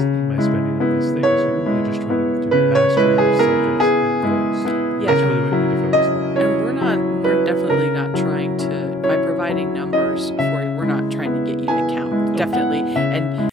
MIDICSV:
0, 0, Header, 1, 2, 480
1, 0, Start_track
1, 0, Tempo, 858369
1, 1408, Time_signature, 6, 3, 24, 8
1, 3804, Tempo, 892857
1, 5724, Tempo, 858369
1, 7469, End_track
2, 0, Start_track
2, 0, Title_t, "Grand piano"
2, 0, Program_c, 0, 0
2, 0, Note_on_c, 0, 49, 61
2, 55, Control_c, 0, 64, 127
2, 212, Note_on_c, 0, 56, 51
2, 216, Note_on_c, 0, 64, 55
2, 428, Note_off_c, 0, 56, 0
2, 430, Note_off_c, 0, 64, 0
2, 449, Note_on_c, 0, 59, 47
2, 452, Note_on_c, 0, 64, 56
2, 667, Note_off_c, 0, 59, 0
2, 669, Note_off_c, 0, 64, 0
2, 689, Note_on_c, 0, 73, 91
2, 692, Note_on_c, 0, 59, 49
2, 696, Note_on_c, 0, 64, 55
2, 909, Note_off_c, 0, 59, 0
2, 911, Note_off_c, 0, 64, 0
2, 929, Note_on_c, 0, 64, 55
2, 930, Note_on_c, 0, 56, 46
2, 1146, Note_off_c, 0, 64, 0
2, 1147, Note_off_c, 0, 56, 0
2, 1174, Note_on_c, 0, 64, 50
2, 1175, Note_on_c, 0, 59, 47
2, 1387, Note_off_c, 0, 49, 0
2, 1387, Note_off_c, 0, 64, 0
2, 1388, Note_off_c, 0, 59, 0
2, 1405, Note_on_c, 0, 71, 85
2, 1408, Note_off_c, 0, 73, 0
2, 1411, Note_on_c, 0, 49, 64
2, 1416, Control_c, 0, 64, 0
2, 1519, Control_c, 0, 64, 127
2, 1526, Note_off_c, 0, 71, 0
2, 1538, Note_on_c, 0, 73, 97
2, 1653, Note_off_c, 0, 73, 0
2, 1660, Note_on_c, 0, 56, 60
2, 1661, Note_on_c, 0, 71, 101
2, 1664, Note_on_c, 0, 64, 62
2, 1774, Note_off_c, 0, 71, 0
2, 1779, Note_on_c, 0, 68, 86
2, 1871, Note_off_c, 0, 56, 0
2, 1873, Note_off_c, 0, 64, 0
2, 1893, Note_off_c, 0, 68, 0
2, 1897, Note_on_c, 0, 70, 99
2, 1898, Note_on_c, 0, 59, 53
2, 1898, Note_on_c, 0, 64, 57
2, 2110, Note_off_c, 0, 59, 0
2, 2110, Note_off_c, 0, 64, 0
2, 2125, Note_on_c, 0, 68, 94
2, 2128, Note_on_c, 0, 64, 55
2, 2129, Note_on_c, 0, 59, 53
2, 2132, Note_off_c, 0, 70, 0
2, 2136, Control_c, 0, 64, 0
2, 2242, Control_c, 0, 64, 127
2, 2344, Note_off_c, 0, 59, 0
2, 2344, Note_off_c, 0, 64, 0
2, 2365, Note_on_c, 0, 56, 51
2, 2369, Note_on_c, 0, 64, 62
2, 2582, Note_off_c, 0, 56, 0
2, 2584, Note_off_c, 0, 64, 0
2, 2601, Note_on_c, 0, 59, 51
2, 2606, Note_on_c, 0, 64, 61
2, 2820, Note_off_c, 0, 59, 0
2, 2823, Note_off_c, 0, 64, 0
2, 2824, Note_off_c, 0, 49, 0
2, 2840, Note_on_c, 0, 70, 100
2, 2843, Note_off_c, 0, 68, 0
2, 2847, Note_on_c, 0, 49, 67
2, 2855, Control_c, 0, 64, 0
2, 2953, Control_c, 0, 64, 127
2, 3085, Note_on_c, 0, 54, 54
2, 3090, Note_on_c, 0, 64, 63
2, 3301, Note_off_c, 0, 54, 0
2, 3303, Note_off_c, 0, 64, 0
2, 3316, Note_on_c, 0, 75, 97
2, 3320, Note_off_c, 0, 70, 0
2, 3320, Note_on_c, 0, 61, 50
2, 3324, Note_on_c, 0, 64, 54
2, 3539, Note_off_c, 0, 61, 0
2, 3541, Note_off_c, 0, 64, 0
2, 3556, Note_on_c, 0, 73, 76
2, 3560, Note_off_c, 0, 75, 0
2, 3563, Note_on_c, 0, 61, 47
2, 3564, Note_on_c, 0, 64, 51
2, 3784, Note_off_c, 0, 61, 0
2, 3784, Note_off_c, 0, 64, 0
2, 3809, Note_on_c, 0, 54, 42
2, 3810, Note_on_c, 0, 64, 49
2, 4023, Note_off_c, 0, 54, 0
2, 4023, Note_off_c, 0, 64, 0
2, 4040, Note_off_c, 0, 73, 0
2, 4040, Note_on_c, 0, 71, 75
2, 4042, Note_on_c, 0, 64, 46
2, 4043, Note_on_c, 0, 61, 43
2, 4259, Note_off_c, 0, 64, 0
2, 4260, Note_off_c, 0, 61, 0
2, 4261, Note_off_c, 0, 49, 0
2, 4280, Note_off_c, 0, 71, 0
2, 4284, Note_on_c, 0, 70, 78
2, 4286, Note_on_c, 0, 49, 51
2, 4290, Control_c, 0, 64, 0
2, 4372, Control_c, 0, 64, 127
2, 4522, Note_on_c, 0, 54, 41
2, 4522, Note_on_c, 0, 64, 46
2, 4742, Note_off_c, 0, 54, 0
2, 4742, Note_off_c, 0, 64, 0
2, 4765, Note_on_c, 0, 61, 39
2, 4766, Note_on_c, 0, 64, 40
2, 4984, Note_off_c, 0, 61, 0
2, 4985, Note_off_c, 0, 64, 0
2, 5005, Note_on_c, 0, 73, 66
2, 5006, Note_off_c, 0, 70, 0
2, 5007, Note_on_c, 0, 61, 37
2, 5008, Note_on_c, 0, 64, 45
2, 5226, Note_off_c, 0, 61, 0
2, 5226, Note_off_c, 0, 64, 0
2, 5250, Note_on_c, 0, 54, 41
2, 5252, Note_on_c, 0, 64, 42
2, 5469, Note_off_c, 0, 54, 0
2, 5469, Note_off_c, 0, 64, 0
2, 5485, Note_on_c, 0, 75, 71
2, 5488, Note_off_c, 0, 73, 0
2, 5489, Note_on_c, 0, 61, 37
2, 5492, Note_on_c, 0, 64, 41
2, 5706, Note_off_c, 0, 61, 0
2, 5707, Note_off_c, 0, 64, 0
2, 5708, Note_off_c, 0, 49, 0
2, 5725, Note_off_c, 0, 75, 0
2, 5731, Note_on_c, 0, 49, 45
2, 5731, Note_on_c, 0, 76, 68
2, 5735, Control_c, 0, 64, 0
2, 5835, Control_c, 0, 64, 127
2, 5972, Note_on_c, 0, 56, 42
2, 5975, Note_on_c, 0, 64, 47
2, 6192, Note_off_c, 0, 56, 0
2, 6193, Note_off_c, 0, 64, 0
2, 6217, Note_on_c, 0, 59, 37
2, 6219, Note_on_c, 0, 64, 39
2, 6434, Note_off_c, 0, 59, 0
2, 6435, Note_off_c, 0, 64, 0
2, 6455, Note_on_c, 0, 80, 69
2, 6456, Note_off_c, 0, 76, 0
2, 6460, Note_on_c, 0, 59, 34
2, 6464, Note_on_c, 0, 64, 42
2, 6674, Note_off_c, 0, 59, 0
2, 6676, Note_off_c, 0, 64, 0
2, 6698, Note_on_c, 0, 56, 40
2, 6700, Note_on_c, 0, 64, 40
2, 6912, Note_off_c, 0, 56, 0
2, 6913, Note_off_c, 0, 64, 0
2, 6929, Note_on_c, 0, 78, 67
2, 6932, Note_off_c, 0, 80, 0
2, 6934, Note_on_c, 0, 59, 38
2, 6939, Note_on_c, 0, 64, 39
2, 7148, Note_off_c, 0, 59, 0
2, 7150, Note_off_c, 0, 49, 0
2, 7151, Note_off_c, 0, 64, 0
2, 7167, Note_on_c, 0, 49, 53
2, 7168, Note_off_c, 0, 78, 0
2, 7169, Note_on_c, 0, 76, 70
2, 7179, Control_c, 0, 64, 0
2, 7265, Control_c, 0, 64, 127
2, 7405, Note_on_c, 0, 56, 41
2, 7412, Note_on_c, 0, 64, 47
2, 7469, Note_off_c, 0, 49, 0
2, 7469, Note_off_c, 0, 56, 0
2, 7469, Note_off_c, 0, 64, 0
2, 7469, Note_off_c, 0, 76, 0
2, 7469, End_track
0, 0, End_of_file